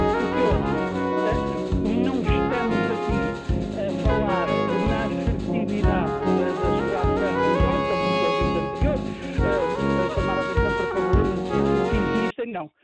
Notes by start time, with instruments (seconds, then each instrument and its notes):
Already playing: tuba F#2, french horn D#4, trumpet D#4, cornet G#4
0.07 snare
0.14 trumpet F#4, cornet A#4, snare
0.32 euphonium F#3, french horn D#4, trumpet G#4, cornet B4, snare
0.44 snare
0.51 tuba C#2, trumpet D#4, cornet G#4, kick
0.56 cornet F#4
0.61 trumpet F4, cornet G#4, snare
0.72 euphonium F#3, french horn D#4, trumpet F#4, cornet A#4
0.76 snare
0.85 snare
0.90 tuba F#2, trumpet F#4, cornet B4, snare
1.12 euphonium F#3, french horn D#4, snare
1.25 snare
1.30 tuba C#2, kick, snare
1.45 snare
1.52 euphonium F#3, french horn D#4
1.56 snare
1.64 snare
1.70 tuba F#2, kick
1.84 snare
1.92 euphonium F#3, french horn D#4
2.02 snare
2.12 snare
2.22 cornet G#4, snare
2.27 tuba C#2, euphonium F3, french horn C#4, trumpet F4, kick
2.49 trumpet F#4, cornet A#4, snare
2.68 tuba G#1, euphonium F3, french horn C#4, trumpet F4, cornet A#4, snare
2.82 snare
2.89 trumpet F4, cornet G#4
2.93 snare
3.01 snare
3.08 tuba C#2, euphonium F3, french horn C#4, trumpet F4, cornet A#4, kick, snare
3.21 snare
3.33 snare
3.43 snare
3.49 tuba G#1, euphonium F3, french horn C#4, kick
3.60 snare
3.70 snare
3.87 euphonium F3, french horn C#4, snare
3.97 snare
4.05 tuba C#2, trumpet G#4, cornet B4, kick
4.27 euphonium F3, french horn C#4, trumpet A#4, cornet C#5, snare
4.45 tuba G#1, trumpet G#4, cornet C#5, snare
4.67 euphonium F3, french horn C#4, trumpet G#4, cornet B4, snare
4.77 snare
4.86 tuba C#2, trumpet G#4, cornet C#5, kick, snare
4.97 snare
5.08 euphonium F3, french horn C#4, snare
5.19 snare
5.27 tuba G#1, kick
5.38 snare
5.46 euphonium F3, french horn C#4
5.67 snare
5.76 snare
5.82 tuba C#2, euphonium F#3, trumpet D#4, french horn D#4, cornet F#4, kick
6.02 trumpet F4, cornet G#4, snare
6.20 trumpet D#4, cornet G#4
6.24 tuba F#2, euphonium F#3, french horn D#4, snare
6.35 snare
6.40 trumpet D#4, cornet F#4
6.47 snare
6.54 cornet G#4, snare
6.62 tuba C#2, euphonium F#3, trumpet D#4, french horn D#4, kick, snare
6.74 snare
6.80 trumpet F#4, cornet A#4
6.86 snare
6.96 cornet G#4, snare
7.01 tuba F#2, euphonium F#3, trumpet D#4, french horn D#4, kick
7.15 cornet A#4, snare
7.19 trumpet F#4
7.24 snare
7.36 trumpet G#4, cornet B4
7.42 euphonium F#3, french horn D#4, snare
7.52 trumpet G#4, cornet C#5, snare
7.59 tuba C#2, euphonium F3, french horn C#4, kick
7.70 snare
7.82 snare
7.91 snare
7.99 tuba G#1, euphonium F3, french horn C#4, snare
8.10 snare
8.22 snare
8.32 snare
8.39 tuba C#2, euphonium F3, french horn C#4, kick, snare
8.53 snare
8.74 snare
8.80 tuba G#1, euphonium F3, french horn C#4, kick
8.95 snare
9.04 snare
9.12 snare
9.18 euphonium F3, french horn C#4, snare
9.32 snare
9.36 tuba F#1, trumpet F#4, cornet A#4, kick
9.50 snare
9.57 trumpet G#4, cornet B4, snare
9.68 snare
9.76 tuba C#2, trumpet A#4, cornet C#5, snare
9.88 snare
9.99 snare
10.08 trumpet B4, cornet D#5, snare
10.15 trumpet A#4, cornet C#5, kick, snare
10.19 tuba F#1
10.40 snare
10.48 snare
10.55 tuba C#2, trumpet F#4, cornet A#4, kick
10.68 snare
10.76 snare
10.92 euphonium F#3, trumpet C#4, cornet F#4, snare
10.96 french horn A#3
11.13 tuba F#1, kick
11.23 snare
11.33 euphonium F#3, french horn A#3, snare
11.44 snare
11.49 tuba C#2, trumpet C#4, cornet G#4, snare
11.58 trumpet D#4, cornet F#4 G#4
11.64 trumpet F4, snare
11.73 euphonium F#3, french horn A#3, snare
11.83 cornet A#4, snare
11.89 trumpet F#4, kick, snare
11.94 tuba F#1
12.13 euphonium F#3, french horn A#3, snare
12.24 snare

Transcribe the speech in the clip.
porque hoje uh, não estamos aqui a falar na assertividade da, da, sua ação. Então, olha, como disse o ouvinte anterior, uh, a chamar a atenção para problemas que existem, não.